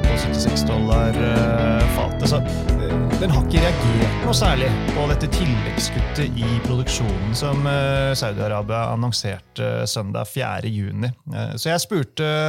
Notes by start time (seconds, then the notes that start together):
Already playing: D5
0.03 D2 D3 A3 D4 F#4 A4 D5, kick, closed hi-hat
0.24 D2 D3 A3 F#4 A4 D5, snare
0.46 D2 D3 A3 F#4 A4 C#5, snare, closed hi-hat
0.51 E5
0.71 D3 A3 F#4 A4 B4 F#5
0.91 D2 D3 A3 F#4 A4 D5, kick, closed hi-hat
1.04 snare
1.13 D2 D3 A3 F#4 A4 D5
1.18 C#5
1.34 B1 D3 A3 F#4 A4 B4 D5, snare, closed hi-hat
1.56 D2 D3 A3 F#4 A4 D5 E5
1.78 E1 E2 B2 E3 B3 E4 G#4 B4 E5, kick, closed hi-hat
1.93 snare
2.00 E1 E2 B2 G#4 B4 E5
2.22 E1 E2 B2 G#4 B4 E5, snare, closed hi-hat
2.44 E1 E2 B2 G#4 B4 E5
2.67 E1 E2 B2 G#4 B4 E5, kick, closed hi-hat
2.90 E1 E2 B2 G#4 B4 D5
3.10 E1 E2 B2 G#4 B4 E5, snare, closed hi-hat
3.33 E1 E2 B2 G#4 B4 F#5, kick
3.56 E1 E2 B2 E3 G#4 B4 E5, kick, crash
3.78 G#4 B4 E5
3.99 G#1 G#2 D#3 G#3 G#4 B4 E5, snare, ride bell
4.22 E1 E2 B2 G#4 B4 E5
4.34 snare
4.44 A1 A2 E3 A3 E4 A4 E5, kick, ride bell
4.66 E4 A4 F#5
4.87 F#1 F#2 C#3 F#3 G#4 B4 E5, snare, ride bell
5.10 E1 E2 B2 G#4 B4 D5, kick
5.23 snare
5.33 E1 E2 B2 E3 G#4 B4 E5, kick, ride bell
5.53 A1 A2 E3 A3 E4 A4 E5
5.77 snare, ride bell
5.98 B1 B2 F#3 B3 G#4 B4 E5, kick
6.20 E1 E2 B2, ride bell
6.42 E1 E2 B2 E3 G#4 B4 C#5
6.63 E1 E2 B2 G#4 B4 E5, snare, ride bell
6.76 A3 B3
6.82 C4 D4
6.86 F#1 F#2 C#3 F#3 E4 F4 G#4 B4 E5, kick
6.92 G4 A4
6.98 B4 C5, snare
7.03 E2 B3 E4 G#4 D5 E5
7.08 E1 B2 E3 G#4 B4 E5, kick, ride bell
7.21 snare
7.31 G#4 B4 F#5
7.51 G#1 G#2 D#3 G#3 G#4 B4 C#5, snare, ride bell
7.73 E1 E2 B2 G#4 B4 E5
7.95 A1 A2 E3 A3 E4 A4 E5, kick, ride bell
8.18 E4 A4 E5
8.38 F#1 F#2 B3 E4 G#4 B4 E5, snare, ride bell
8.42 C#3 F#3 E5
8.62 E1 E2 B2 G#4 B4 C#5, kick
8.73 snare
8.80 A1 E4 A4 E5, kick, ride bell
8.85 A2 E3 A3
9.04 E4 A4 E5
9.26 B1 B2 F#3 B3 F#4 B4 F#5, kick, snare, ride bell
9.46 F#4 B4 G#5
9.62 snare
9.69 F#1 F#2 C#3 F#3 F#4 C#5 F#5, kick, ride bell
9.91 F#4 C#5 G#5
10.12 A1 A2 E4 A4 E5
10.16 E3 A3 E4, snare, ride bell
10.34 E4 A4 E5, kick
10.49 snare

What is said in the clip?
på 76 dollar fatet. Så den har ikke reagert noe særlig på dette tilleggskuttet i produksjonen som Saudi-Arabia annonserte søndag 4.6. Så jeg spurte